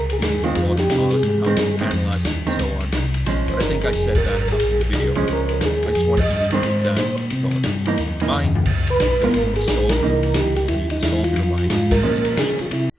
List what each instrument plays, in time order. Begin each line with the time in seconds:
Already playing: tonewheel organ C#2 A#4
0.10 tonewheel organ G#4, ride
0.22 tonewheel organ D#2 G#4, snare, hi-hat pedal, ride
0.43 hollow-body jazz guitar D#3 G#3 C4, tonewheel organ F4, ride
0.55 tonewheel organ F2, ride
0.77 tonewheel organ G4, snare, ride
0.90 tonewheel organ C3, snare, hi-hat pedal, ride
1.11 tonewheel organ G#4, ride
1.23 tonewheel organ G#2, ride
1.44 hollow-body jazz guitar D#3 G#3 C4, ride
1.57 tonewheel organ G2, snare, hi-hat pedal, ride
1.79 hollow-body jazz guitar D#3 G#3 C4, ride
1.91 tonewheel organ F2, ride
2.12 ride
2.25 tonewheel organ D#2, snare, hi-hat pedal, ride
2.47 hollow-body jazz guitar D#3 G#3 C4, ride
2.59 tonewheel organ C#2, ride
2.80 ride
2.92 tonewheel organ C2, snare, hi-hat pedal, ride
3.14 ride
3.26 tonewheel organ A#1, hollow-body jazz guitar F3 G#3 C#4, ride
3.48 tonewheel organ A#1 C5, kick, ride
3.60 tonewheel organ G1 A#4, snare, hi-hat pedal, ride
3.81 tonewheel organ G#4, ride
3.93 tonewheel organ F1, ride
4.15 tonewheel organ A#4, kick, crash
4.26 tonewheel organ G#1, hi-hat pedal
4.48 ride
4.52 tonewheel organ G#4
4.60 tonewheel organ A#1, ride
4.81 ride
4.93 tonewheel organ C2, snare, hi-hat pedal, ride
5.00 tonewheel organ G#4
5.15 tonewheel organ C2, hollow-body jazz guitar F3 G#3 C#4, ride
5.27 tonewheel organ C#2, ride
5.33 tonewheel organ A#4
5.49 ride
5.54 tonewheel organ A#4
5.61 tonewheel organ D#2, snare, hi-hat pedal, ride
5.66 tonewheel organ G#4
5.83 ride
5.87 tonewheel organ G#4
5.95 tonewheel organ F2, ride
6.17 tonewheel organ D#5, kick, crash
6.30 tonewheel organ G2, hi-hat pedal
6.50 hollow-body jazz guitar D#3 G#3 C4, tonewheel organ C5, ride
6.63 tonewheel organ G#2, ride
6.84 ride
6.96 tonewheel organ A#2, snare, hi-hat pedal, ride
7.17 ride
7.30 tonewheel organ C3, ride
7.51 ride
7.63 tonewheel organ G2, snare, hi-hat pedal, ride
7.86 hollow-body jazz guitar E3 A#3 D#4, ride
7.98 tonewheel organ D#2, ride
8.20 hollow-body jazz guitar E3 A#3 D#4, ride
8.32 tonewheel organ E2, hi-hat pedal
8.44 floor tom
8.55 floor tom
8.66 tonewheel organ C#2, kick, crash
8.87 tonewheel organ B4, ride
9.00 tonewheel organ B1, snare, hi-hat pedal, ride
9.21 tonewheel organ B1 A#4, hollow-body jazz guitar G#3 B3 F4, ride
9.34 tonewheel organ G#1, ride
9.55 tonewheel organ G#4, ride
9.68 tonewheel organ A#1 G#4, snare, hi-hat pedal, ride
9.89 tonewheel organ A#4, snare, ride
10.02 tonewheel organ C2, hollow-body jazz guitar E3 A#3 D#4
10.23 ride
10.34 tonewheel organ C#2 G4, snare, hi-hat pedal, ride
10.56 tonewheel organ G4, ride
10.68 tonewheel organ D#2 E4, ride
10.90 tonewheel organ D#4, ride
11.02 tonewheel organ E2 E4, snare, hi-hat pedal, ride
11.23 tonewheel organ F4, ride
11.36 tonewheel organ F2, ride
11.58 ride
11.70 tonewheel organ G#2 F4, snare, hi-hat pedal, ride
11.91 tonewheel organ A#4, kick, crash
12.03 tonewheel organ A#2, hollow-body jazz guitar F3 G#3 C#4
12.25 ride
12.37 tonewheel organ C#3 G#4, snare, hi-hat pedal, ride
12.59 tonewheel organ C#3 F4, ride
12.71 tonewheel organ C3 E4, ride